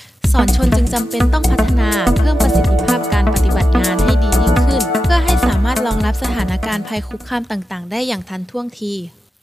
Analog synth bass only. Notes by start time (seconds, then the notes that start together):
0.48 B1
0.63 B1
0.87 B1
1.44 B1
1.59 B1
2.07 F#1
2.40 B1
2.55 B1
2.79 B1
3.36 B1
3.51 B1
3.99 F#1
4.32 B1
4.47 B1
4.71 B1
5.28 B1
5.43 B1
5.91 F#1
6.24 B1
6.39 B1
6.63 B1
7.20 B1
7.35 B1
7.59 B1
7.68 B1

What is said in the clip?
สอนชนจึงจำเป็นต้องพัฒนาเพิ่มประสิทธิภาพการปฏิบัติงานให้ดียิ่งขึ้น เพื่อให้สามารถรองรับสถานการณ์ภัยคุกคามต่างๆ ได้อย่างทันท่วงที